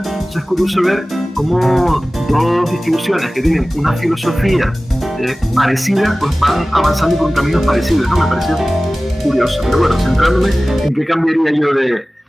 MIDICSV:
0, 0, Header, 1, 6, 480
1, 0, Start_track
1, 0, Tempo, 261894
1, 1516, Time_signature, 4, 2, 24, 8
1, 19950, End_track
2, 0, Start_track
2, 0, Title_t, "Vibraphone"
2, 0, Program_c, 0, 11
2, 12375, Note_on_c, 0, 74, 84
2, 12544, Note_off_c, 0, 74, 0
2, 12578, Note_on_c, 0, 75, 64
2, 12840, Note_off_c, 0, 75, 0
2, 12857, Note_on_c, 0, 76, 92
2, 13007, Note_on_c, 0, 74, 66
2, 13026, Note_off_c, 0, 76, 0
2, 13294, Note_off_c, 0, 74, 0
2, 13299, Note_on_c, 0, 65, 57
2, 13486, Note_off_c, 0, 65, 0
2, 13529, Note_on_c, 0, 68, 75
2, 13796, Note_on_c, 0, 72, 74
2, 13797, Note_off_c, 0, 68, 0
2, 13976, Note_off_c, 0, 72, 0
2, 14003, Note_on_c, 0, 74, 74
2, 14171, Note_off_c, 0, 74, 0
2, 14777, Note_on_c, 0, 82, 94
2, 14949, Note_off_c, 0, 82, 0
2, 14960, Note_on_c, 0, 81, 64
2, 15234, Note_off_c, 0, 81, 0
2, 15257, Note_on_c, 0, 79, 77
2, 15429, Note_off_c, 0, 79, 0
2, 15442, Note_on_c, 0, 77, 84
2, 15716, Note_off_c, 0, 77, 0
2, 15722, Note_on_c, 0, 76, 85
2, 15902, Note_off_c, 0, 76, 0
2, 15928, Note_on_c, 0, 75, 68
2, 16200, Note_off_c, 0, 75, 0
2, 16226, Note_on_c, 0, 67, 57
2, 16395, Note_off_c, 0, 67, 0
2, 16421, Note_on_c, 0, 72, 64
2, 16687, Note_off_c, 0, 72, 0
2, 16688, Note_on_c, 0, 75, 91
2, 16866, Note_off_c, 0, 75, 0
2, 16904, Note_on_c, 0, 74, 59
2, 17041, Note_off_c, 0, 74, 0
2, 17070, Note_on_c, 0, 75, 92
2, 17196, Note_on_c, 0, 74, 75
2, 17205, Note_off_c, 0, 75, 0
2, 17348, Note_off_c, 0, 74, 0
2, 17377, Note_on_c, 0, 72, 74
2, 17646, Note_off_c, 0, 72, 0
2, 17681, Note_on_c, 0, 70, 70
2, 17845, Note_off_c, 0, 70, 0
2, 17858, Note_on_c, 0, 69, 63
2, 18025, Note_off_c, 0, 69, 0
2, 18631, Note_on_c, 0, 71, 79
2, 18801, Note_off_c, 0, 71, 0
2, 18821, Note_on_c, 0, 72, 80
2, 19090, Note_off_c, 0, 72, 0
2, 19124, Note_on_c, 0, 65, 54
2, 19288, Note_off_c, 0, 65, 0
2, 19295, Note_on_c, 0, 68, 70
2, 19567, Note_off_c, 0, 68, 0
2, 19578, Note_on_c, 0, 72, 87
2, 19755, Note_off_c, 0, 72, 0
2, 19765, Note_on_c, 0, 74, 90
2, 19950, Note_off_c, 0, 74, 0
2, 19950, End_track
3, 0, Start_track
3, 0, Title_t, "Hollow-body jazz guitar"
3, 0, Program_c, 1, 26
3, 88, Note_on_c, 1, 53, 52
3, 97, Note_on_c, 1, 63, 60
3, 98, Note_on_c, 1, 57, 54
3, 109, Note_on_c, 1, 67, 55
3, 345, Note_off_c, 1, 53, 0
3, 349, Note_off_c, 1, 63, 0
3, 350, Note_off_c, 1, 57, 0
3, 355, Note_off_c, 1, 67, 0
3, 1543, Note_on_c, 1, 55, 47
3, 1554, Note_on_c, 1, 60, 53
3, 1564, Note_on_c, 1, 64, 54
3, 1791, Note_off_c, 1, 55, 0
3, 1797, Note_off_c, 1, 60, 0
3, 1802, Note_off_c, 1, 64, 0
3, 2025, Note_on_c, 1, 55, 55
3, 2033, Note_on_c, 1, 60, 62
3, 2042, Note_on_c, 1, 64, 64
3, 2271, Note_off_c, 1, 55, 0
3, 2276, Note_off_c, 1, 60, 0
3, 2280, Note_off_c, 1, 64, 0
3, 3918, Note_on_c, 1, 53, 48
3, 3933, Note_on_c, 1, 58, 51
3, 3947, Note_on_c, 1, 62, 54
3, 4175, Note_off_c, 1, 53, 0
3, 4183, Note_off_c, 1, 58, 0
3, 4190, Note_off_c, 1, 62, 0
3, 4872, Note_on_c, 1, 53, 54
3, 4884, Note_on_c, 1, 58, 57
3, 4892, Note_on_c, 1, 62, 54
3, 5131, Note_off_c, 1, 53, 0
3, 5136, Note_off_c, 1, 58, 0
3, 5141, Note_off_c, 1, 62, 0
3, 5360, Note_on_c, 1, 53, 53
3, 5362, Note_on_c, 1, 58, 60
3, 5377, Note_on_c, 1, 62, 67
3, 6063, Note_off_c, 1, 53, 0
3, 6064, Note_off_c, 1, 58, 0
3, 6072, Note_off_c, 1, 62, 0
3, 7081, Note_on_c, 1, 52, 60
3, 7089, Note_on_c, 1, 58, 60
3, 7102, Note_on_c, 1, 62, 66
3, 7245, Note_off_c, 1, 52, 0
3, 7249, Note_off_c, 1, 58, 0
3, 7256, Note_off_c, 1, 62, 0
3, 7752, Note_on_c, 1, 52, 62
3, 7755, Note_on_c, 1, 58, 57
3, 7774, Note_on_c, 1, 62, 62
3, 8456, Note_off_c, 1, 52, 0
3, 8457, Note_off_c, 1, 58, 0
3, 8467, Note_off_c, 1, 62, 0
3, 9185, Note_on_c, 1, 53, 50
3, 9198, Note_on_c, 1, 57, 59
3, 9198, Note_on_c, 1, 63, 55
3, 9212, Note_on_c, 1, 67, 57
3, 9441, Note_off_c, 1, 53, 0
3, 9447, Note_off_c, 1, 57, 0
3, 9447, Note_off_c, 1, 63, 0
3, 9454, Note_off_c, 1, 67, 0
3, 10920, Note_on_c, 1, 53, 61
3, 10930, Note_on_c, 1, 63, 61
3, 10936, Note_on_c, 1, 57, 66
3, 10938, Note_on_c, 1, 67, 70
3, 11081, Note_off_c, 1, 53, 0
3, 11087, Note_off_c, 1, 63, 0
3, 11090, Note_off_c, 1, 57, 0
3, 11090, Note_off_c, 1, 67, 0
3, 11877, Note_on_c, 1, 53, 55
3, 11880, Note_on_c, 1, 57, 57
3, 11883, Note_on_c, 1, 63, 59
3, 11893, Note_on_c, 1, 67, 59
3, 12040, Note_off_c, 1, 53, 0
3, 12042, Note_off_c, 1, 57, 0
3, 12044, Note_off_c, 1, 63, 0
3, 12049, Note_off_c, 1, 67, 0
3, 12379, Note_on_c, 1, 53, 64
3, 12387, Note_on_c, 1, 57, 66
3, 12393, Note_on_c, 1, 63, 62
3, 12401, Note_on_c, 1, 67, 67
3, 12532, Note_off_c, 1, 53, 0
3, 12536, Note_off_c, 1, 57, 0
3, 12539, Note_off_c, 1, 63, 0
3, 12544, Note_off_c, 1, 67, 0
3, 13806, Note_on_c, 1, 56, 68
3, 13813, Note_on_c, 1, 60, 64
3, 13814, Note_on_c, 1, 62, 65
3, 14430, Note_off_c, 1, 56, 0
3, 14434, Note_off_c, 1, 60, 0
3, 14435, Note_off_c, 1, 62, 0
3, 14950, Note_on_c, 1, 53, 59
3, 14964, Note_on_c, 1, 57, 62
3, 14964, Note_on_c, 1, 63, 67
3, 14965, Note_on_c, 1, 67, 66
3, 15661, Note_off_c, 1, 53, 0
3, 15668, Note_off_c, 1, 57, 0
3, 15668, Note_off_c, 1, 63, 0
3, 15668, Note_off_c, 1, 67, 0
3, 15735, Note_on_c, 1, 53, 64
3, 15745, Note_on_c, 1, 63, 64
3, 15748, Note_on_c, 1, 57, 58
3, 15749, Note_on_c, 1, 67, 73
3, 16357, Note_off_c, 1, 53, 0
3, 16363, Note_off_c, 1, 63, 0
3, 16364, Note_off_c, 1, 57, 0
3, 16364, Note_off_c, 1, 67, 0
3, 17639, Note_on_c, 1, 53, 59
3, 17642, Note_on_c, 1, 57, 53
3, 17645, Note_on_c, 1, 63, 60
3, 17665, Note_on_c, 1, 67, 60
3, 17810, Note_off_c, 1, 53, 0
3, 17811, Note_off_c, 1, 57, 0
3, 17813, Note_off_c, 1, 63, 0
3, 17823, Note_off_c, 1, 67, 0
3, 18139, Note_on_c, 1, 53, 60
3, 18144, Note_on_c, 1, 57, 65
3, 18151, Note_on_c, 1, 63, 58
3, 18155, Note_on_c, 1, 67, 58
3, 18763, Note_off_c, 1, 53, 0
3, 18765, Note_off_c, 1, 57, 0
3, 18768, Note_off_c, 1, 63, 0
3, 18771, Note_off_c, 1, 67, 0
3, 19559, Note_on_c, 1, 56, 61
3, 19566, Note_on_c, 1, 60, 57
3, 19574, Note_on_c, 1, 62, 74
3, 19732, Note_off_c, 1, 56, 0
3, 19735, Note_off_c, 1, 60, 0
3, 19739, Note_off_c, 1, 62, 0
3, 19950, End_track
4, 0, Start_track
4, 0, Title_t, "Upright bass"
4, 0, Program_c, 2, 32
4, 0, Note_on_c, 2, 55, 88
4, 327, Note_off_c, 2, 55, 0
4, 367, Note_on_c, 2, 51, 72
4, 989, Note_off_c, 2, 51, 0
4, 1056, Note_on_c, 2, 55, 86
4, 1326, Note_off_c, 2, 55, 0
4, 1326, Note_on_c, 2, 53, 95
4, 1439, Note_off_c, 2, 53, 0
4, 2505, Note_on_c, 2, 45, 69
4, 2763, Note_off_c, 2, 45, 0
4, 2774, Note_on_c, 2, 46, 76
4, 2976, Note_off_c, 2, 46, 0
4, 2976, Note_on_c, 2, 48, 78
4, 3234, Note_off_c, 2, 48, 0
4, 3245, Note_on_c, 2, 49, 88
4, 3426, Note_off_c, 2, 49, 0
4, 3445, Note_on_c, 2, 50, 88
4, 3697, Note_off_c, 2, 50, 0
4, 3708, Note_on_c, 2, 48, 91
4, 3897, Note_off_c, 2, 48, 0
4, 3919, Note_on_c, 2, 46, 81
4, 4180, Note_off_c, 2, 46, 0
4, 4191, Note_on_c, 2, 46, 97
4, 5267, Note_off_c, 2, 46, 0
4, 6318, Note_on_c, 2, 53, 89
4, 6592, Note_off_c, 2, 53, 0
4, 6603, Note_on_c, 2, 51, 86
4, 6780, Note_off_c, 2, 51, 0
4, 6795, Note_on_c, 2, 50, 81
4, 7057, Note_off_c, 2, 50, 0
4, 7068, Note_on_c, 2, 46, 80
4, 7689, Note_off_c, 2, 46, 0
4, 8020, Note_on_c, 2, 47, 91
4, 8206, Note_off_c, 2, 47, 0
4, 8227, Note_on_c, 2, 48, 99
4, 8488, Note_off_c, 2, 48, 0
4, 8499, Note_on_c, 2, 46, 83
4, 8948, Note_off_c, 2, 46, 0
4, 8986, Note_on_c, 2, 48, 94
4, 9099, Note_off_c, 2, 48, 0
4, 9934, Note_on_c, 2, 45, 95
4, 10148, Note_off_c, 2, 45, 0
4, 10148, Note_on_c, 2, 48, 80
4, 10911, Note_off_c, 2, 48, 0
4, 11077, Note_on_c, 2, 41, 69
4, 11355, Note_off_c, 2, 41, 0
4, 11551, Note_on_c, 2, 39, 86
4, 12018, Note_off_c, 2, 39, 0
4, 12029, Note_on_c, 2, 38, 78
4, 12502, Note_off_c, 2, 38, 0
4, 12513, Note_on_c, 2, 36, 79
4, 12990, Note_off_c, 2, 36, 0
4, 12999, Note_on_c, 2, 34, 66
4, 13474, Note_off_c, 2, 34, 0
4, 13485, Note_on_c, 2, 38, 89
4, 13762, Note_off_c, 2, 38, 0
4, 13970, Note_on_c, 2, 36, 81
4, 14432, Note_off_c, 2, 36, 0
4, 14443, Note_on_c, 2, 43, 80
4, 14918, Note_off_c, 2, 43, 0
4, 14929, Note_on_c, 2, 41, 79
4, 15388, Note_off_c, 2, 41, 0
4, 15399, Note_on_c, 2, 39, 91
4, 15864, Note_off_c, 2, 39, 0
4, 15875, Note_on_c, 2, 41, 87
4, 16346, Note_off_c, 2, 41, 0
4, 16357, Note_on_c, 2, 38, 85
4, 16829, Note_off_c, 2, 38, 0
4, 16840, Note_on_c, 2, 36, 76
4, 17304, Note_off_c, 2, 36, 0
4, 17315, Note_on_c, 2, 31, 86
4, 17788, Note_off_c, 2, 31, 0
4, 17799, Note_on_c, 2, 29, 83
4, 18280, Note_off_c, 2, 29, 0
4, 18291, Note_on_c, 2, 33, 84
4, 18767, Note_off_c, 2, 33, 0
4, 18782, Note_on_c, 2, 34, 76
4, 19245, Note_off_c, 2, 34, 0
4, 19256, Note_on_c, 2, 36, 87
4, 19715, Note_off_c, 2, 36, 0
4, 19726, Note_on_c, 2, 38, 79
4, 19950, Note_off_c, 2, 38, 0
4, 19950, End_track
5, 0, Start_track
5, 0, Title_t, "Muted upright bass strokes"
5, 11374, Note_on_c, 9, 29, 37
5, 11558, Note_off_c, 9, 29, 0
5, 13790, Note_on_c, 9, 29, 41
5, 13973, Note_off_c, 9, 29, 0
5, 19950, End_track
6, 0, Start_track
6, 0, Title_t, "Drums"
6, 72, Note_on_c, 9, 42, 54
6, 255, Note_off_c, 9, 42, 0
6, 368, Note_on_c, 9, 42, 41
6, 552, Note_off_c, 9, 42, 0
6, 568, Note_on_c, 9, 42, 41
6, 751, Note_off_c, 9, 42, 0
6, 1045, Note_on_c, 9, 42, 50
6, 1229, Note_off_c, 9, 42, 0
6, 1532, Note_on_c, 9, 42, 40
6, 1715, Note_off_c, 9, 42, 0
6, 2004, Note_on_c, 9, 42, 50
6, 2188, Note_off_c, 9, 42, 0
6, 2478, Note_on_c, 9, 42, 43
6, 2661, Note_off_c, 9, 42, 0
6, 2956, Note_on_c, 9, 42, 52
6, 3139, Note_off_c, 9, 42, 0
6, 3236, Note_on_c, 9, 42, 41
6, 3420, Note_off_c, 9, 42, 0
6, 3431, Note_on_c, 9, 42, 41
6, 3614, Note_off_c, 9, 42, 0
6, 3919, Note_on_c, 9, 42, 48
6, 4103, Note_off_c, 9, 42, 0
6, 4203, Note_on_c, 9, 42, 37
6, 4386, Note_off_c, 9, 42, 0
6, 4392, Note_on_c, 9, 42, 43
6, 4576, Note_off_c, 9, 42, 0
6, 4876, Note_on_c, 9, 42, 54
6, 5059, Note_off_c, 9, 42, 0
6, 5171, Note_on_c, 9, 42, 47
6, 5354, Note_off_c, 9, 42, 0
6, 5367, Note_on_c, 9, 42, 41
6, 5550, Note_off_c, 9, 42, 0
6, 5831, Note_on_c, 9, 42, 53
6, 6014, Note_off_c, 9, 42, 0
6, 6128, Note_on_c, 9, 42, 39
6, 6312, Note_off_c, 9, 42, 0
6, 6318, Note_on_c, 9, 42, 47
6, 6501, Note_off_c, 9, 42, 0
6, 6788, Note_on_c, 9, 42, 51
6, 6971, Note_off_c, 9, 42, 0
6, 7260, Note_on_c, 9, 42, 45
6, 7444, Note_off_c, 9, 42, 0
6, 7742, Note_on_c, 9, 42, 57
6, 7925, Note_off_c, 9, 42, 0
6, 8221, Note_on_c, 9, 42, 47
6, 8404, Note_off_c, 9, 42, 0
6, 8695, Note_on_c, 9, 42, 53
6, 8879, Note_off_c, 9, 42, 0
6, 8985, Note_on_c, 9, 42, 47
6, 9168, Note_off_c, 9, 42, 0
6, 9172, Note_on_c, 9, 42, 41
6, 9356, Note_off_c, 9, 42, 0
6, 9659, Note_on_c, 9, 42, 57
6, 9843, Note_off_c, 9, 42, 0
6, 9947, Note_on_c, 9, 42, 39
6, 10130, Note_off_c, 9, 42, 0
6, 10130, Note_on_c, 9, 42, 48
6, 10313, Note_off_c, 9, 42, 0
6, 10616, Note_on_c, 9, 42, 51
6, 10799, Note_off_c, 9, 42, 0
6, 10906, Note_on_c, 9, 42, 47
6, 11089, Note_off_c, 9, 42, 0
6, 11092, Note_on_c, 9, 51, 55
6, 11275, Note_off_c, 9, 51, 0
6, 11375, Note_on_c, 9, 51, 43
6, 11380, Note_on_c, 9, 38, 31
6, 11558, Note_off_c, 9, 51, 0
6, 11564, Note_off_c, 9, 38, 0
6, 11577, Note_on_c, 9, 44, 55
6, 11577, Note_on_c, 9, 51, 69
6, 11760, Note_off_c, 9, 44, 0
6, 11760, Note_off_c, 9, 51, 0
6, 11859, Note_on_c, 9, 51, 55
6, 11865, Note_on_c, 9, 38, 41
6, 12043, Note_off_c, 9, 51, 0
6, 12048, Note_off_c, 9, 38, 0
6, 12532, Note_on_c, 9, 44, 56
6, 12532, Note_on_c, 9, 51, 72
6, 12715, Note_off_c, 9, 44, 0
6, 12715, Note_off_c, 9, 51, 0
6, 12828, Note_on_c, 9, 51, 43
6, 13011, Note_off_c, 9, 51, 0
6, 13019, Note_on_c, 9, 51, 52
6, 13203, Note_off_c, 9, 51, 0
6, 13488, Note_on_c, 9, 44, 57
6, 13488, Note_on_c, 9, 51, 74
6, 13672, Note_off_c, 9, 44, 0
6, 13672, Note_off_c, 9, 51, 0
6, 13790, Note_on_c, 9, 51, 41
6, 13797, Note_on_c, 9, 36, 48
6, 13973, Note_off_c, 9, 51, 0
6, 13981, Note_off_c, 9, 36, 0
6, 13983, Note_on_c, 9, 51, 63
6, 14149, Note_on_c, 9, 38, 30
6, 14166, Note_off_c, 9, 51, 0
6, 14308, Note_off_c, 9, 38, 0
6, 14308, Note_on_c, 9, 38, 39
6, 14452, Note_on_c, 9, 44, 58
6, 14452, Note_on_c, 9, 51, 68
6, 14458, Note_off_c, 9, 38, 0
6, 14458, Note_on_c, 9, 38, 35
6, 14635, Note_off_c, 9, 44, 0
6, 14635, Note_off_c, 9, 51, 0
6, 14641, Note_off_c, 9, 38, 0
6, 14743, Note_on_c, 9, 51, 48
6, 14753, Note_on_c, 9, 36, 52
6, 14927, Note_off_c, 9, 51, 0
6, 14936, Note_off_c, 9, 36, 0
6, 14942, Note_on_c, 9, 51, 62
6, 15126, Note_off_c, 9, 51, 0
6, 15417, Note_on_c, 9, 44, 62
6, 15417, Note_on_c, 9, 51, 70
6, 15601, Note_off_c, 9, 44, 0
6, 15601, Note_off_c, 9, 51, 0
6, 15706, Note_on_c, 9, 51, 43
6, 15889, Note_off_c, 9, 51, 0
6, 15903, Note_on_c, 9, 51, 66
6, 16086, Note_off_c, 9, 51, 0
6, 16193, Note_on_c, 9, 51, 42
6, 16376, Note_off_c, 9, 51, 0
6, 16384, Note_on_c, 9, 44, 55
6, 16384, Note_on_c, 9, 51, 63
6, 16567, Note_off_c, 9, 44, 0
6, 16567, Note_off_c, 9, 51, 0
6, 16673, Note_on_c, 9, 51, 46
6, 16674, Note_on_c, 9, 36, 45
6, 16856, Note_off_c, 9, 51, 0
6, 16857, Note_off_c, 9, 36, 0
6, 16863, Note_on_c, 9, 51, 60
6, 17047, Note_off_c, 9, 51, 0
6, 17347, Note_on_c, 9, 44, 61
6, 17347, Note_on_c, 9, 51, 67
6, 17530, Note_off_c, 9, 44, 0
6, 17530, Note_off_c, 9, 51, 0
6, 17634, Note_on_c, 9, 51, 44
6, 17637, Note_on_c, 9, 36, 45
6, 17815, Note_off_c, 9, 51, 0
6, 17815, Note_on_c, 9, 51, 61
6, 17820, Note_off_c, 9, 36, 0
6, 17993, Note_on_c, 9, 38, 26
6, 17999, Note_off_c, 9, 51, 0
6, 18145, Note_off_c, 9, 38, 0
6, 18145, Note_on_c, 9, 38, 39
6, 18306, Note_on_c, 9, 44, 51
6, 18306, Note_on_c, 9, 51, 65
6, 18328, Note_off_c, 9, 38, 0
6, 18489, Note_off_c, 9, 44, 0
6, 18489, Note_off_c, 9, 51, 0
6, 18597, Note_on_c, 9, 51, 42
6, 18603, Note_on_c, 9, 36, 63
6, 18780, Note_off_c, 9, 51, 0
6, 18786, Note_off_c, 9, 36, 0
6, 18788, Note_on_c, 9, 51, 56
6, 18971, Note_off_c, 9, 51, 0
6, 19081, Note_on_c, 9, 51, 46
6, 19087, Note_on_c, 9, 38, 55
6, 19264, Note_off_c, 9, 51, 0
6, 19270, Note_off_c, 9, 38, 0
6, 19270, Note_on_c, 9, 44, 58
6, 19270, Note_on_c, 9, 51, 62
6, 19453, Note_off_c, 9, 44, 0
6, 19453, Note_off_c, 9, 51, 0
6, 19566, Note_on_c, 9, 51, 43
6, 19749, Note_off_c, 9, 51, 0
6, 19758, Note_on_c, 9, 51, 57
6, 19942, Note_off_c, 9, 51, 0
6, 19950, End_track
0, 0, End_of_file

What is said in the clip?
Entonces es curioso ver cómo dos distribuciones que tienen una filosofía eh, parecida, pues van avanzando por caminos parecidos, ¿no? Me pareció curioso. Pero bueno, centrándome en qué cambiaría yo de,